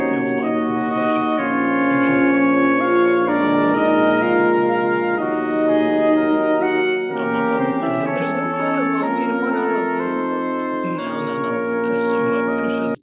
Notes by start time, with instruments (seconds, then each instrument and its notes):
Already playing: tuba D#2, euphonium F#3, french horn C#4, trumpet D#4 C#5
0.43 french horn D#4, trumpet F#4 D#5
0.91 french horn D#4, trumpet D#5
1.38 tuba A#1, euphonium F3, french horn C#4, trumpet F4 C#5
2.34 trumpet C#5
2.81 french horn F4, trumpet F5
3.27 euphonium G#3, french horn D4, trumpet A#4 D5
3.75 french horn D#4, trumpet D#5
4.22 french horn F4, trumpet F5
4.71 french horn F4, trumpet F5
5.18 tuba D#2, euphonium F#3, french horn D#4, trumpet F#4 D#5
5.68 trumpet G#4
6.16 trumpet A#4
6.61 french horn F#4, trumpet F#5
7.09 tuba E2, french horn A#3, euphonium C#4, trumpet G4 A#4
7.58 french horn C4, trumpet C5
7.82 french horn E4, trumpet E5
8.06 french horn C#4, trumpet A4 C#5
8.54 french horn C#4, trumpet C#5
9.02 tuba F2, french horn A#3, trumpet A#4
9.52 french horn A3, trumpet A4
10.00 euphonium D#4, trumpet C5
10.97 tuba A#1, french horn A#3, euphonium C#4, trumpet A#4 C#5
11.98 trumpet C#5
12.48 trumpet D#5